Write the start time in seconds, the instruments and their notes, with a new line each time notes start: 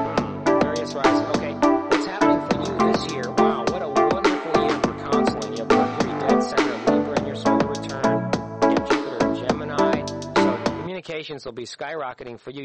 Already playing: upright bass A1
0.17 upright bass G1, kick, closed hi-hat
0.46 synth stab D4 E4 G4, closed hi-hat
0.61 upright bass G1, kick
0.76 closed hi-hat
0.90 closed hi-hat
1.04 upright bass A1, synth stab D4 E4 G4, cross-stick, snare, closed hi-hat
1.34 upright bass G1, kick, closed hi-hat
1.62 synth stab D4 E4 G4, closed hi-hat
1.91 cross-stick, snare, closed hi-hat
2.21 upright bass G1, synth stab D4 E4 A4, closed hi-hat
2.51 upright bass F1, kick, closed hi-hat
2.65 closed hi-hat
2.79 synth stab A3 F4 G4, closed hi-hat
2.94 upright bass F1, kick
3.09 closed hi-hat
3.23 closed hi-hat
3.38 upright bass G1, synth stab A3 F4 G4, closed hi-hat
3.67 upright bass F1, kick, closed hi-hat
3.96 synth stab A3 F4 G4, closed hi-hat
4.11 kick
4.24 cross-stick, snare, closed hi-hat
4.54 upright bass F1, synth stab A3 F4 G4, kick, closed hi-hat
4.69 snare
4.84 upright bass G1, kick, closed hi-hat
5.12 synth stab A3 B3 G4, closed hi-hat
5.27 upright bass G1, kick
5.42 closed hi-hat
5.56 closed hi-hat
5.70 upright bass A1, synth stab A3 B3 G4, cross-stick, snare, closed hi-hat
6.00 upright bass G1, kick, closed hi-hat
6.29 synth stab A3 B3 G4, closed hi-hat
6.57 cross-stick, snare, closed hi-hat
6.87 upright bass G1, synth stab A3 B3 D4, closed hi-hat
7.17 upright bass A1, kick, closed hi-hat
7.45 synth stab A3 C#4 E4, closed hi-hat
7.60 upright bass A1, kick
7.75 closed hi-hat
7.89 closed hi-hat
8.03 upright bass B1, synth stab A3 C#4 E4, closed hi-hat
8.33 upright bass A1, kick, closed hi-hat
8.62 synth stab A3 C#4 E4, closed hi-hat
8.77 kick
8.90 cross-stick, snare, closed hi-hat
9.20 upright bass A1, synth stab A3 C#4 E4, kick, closed hi-hat
9.49 upright bass G1, kick, closed hi-hat
9.78 synth stab G3 D4 E4, closed hi-hat
9.93 upright bass G1, kick
10.08 closed hi-hat
10.22 closed hi-hat
10.36 upright bass A1, synth stab G3 D4 E4, cross-stick, snare, closed hi-hat
10.66 upright bass G1, kick, closed hi-hat